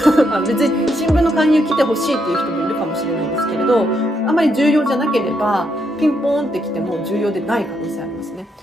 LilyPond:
<<
  \new Staff \with { instrumentName = "Synth bell" } { \time 4/4 \key cis \minor \tempo 4 = 143 e'''4 r2. | cis'''4 dis'''8 e'''8 r2 | e'''4 r2 r8 cis'''8 | cis'''2. r4 |
r1 | }
  \new Staff \with { instrumentName = "Synth texture" } { \time 4/4 \key cis \minor << { <e' b''>1~ | <e' b''>1~ | <e' b''>1 | <e' cis'' b''>1~ |
<e' cis'' b''>1 | } \\ { cis''1 | a''1~ | a''1 | r1 |
r1 | } >> }
  \new Staff \with { instrumentName = "Ambient pad" } { \time 4/4 \key cis \minor << { <cis' b' e''>1~ | <cis' b' e''>1~ | <cis' b' e''>1 | <gis cis' e' b' e''>1~ |
<gis cis' e' b' e''>1 | } \\ { <gis e'>1 | <a fis'>1~ | <a fis'>1 | r1 |
r1 | } >> }
  \new DrumStaff \with { instrumentName = "Drums" } \drummode { \time 4/4 hh4 hh8 hh8 <hh sn>8 <hh bd>8 hh4 | r4 r4 r4 r4 | r4 r4 r4 r4 | r4 r4 r4 r4 |
r4 r4 r4 r4 | }
>>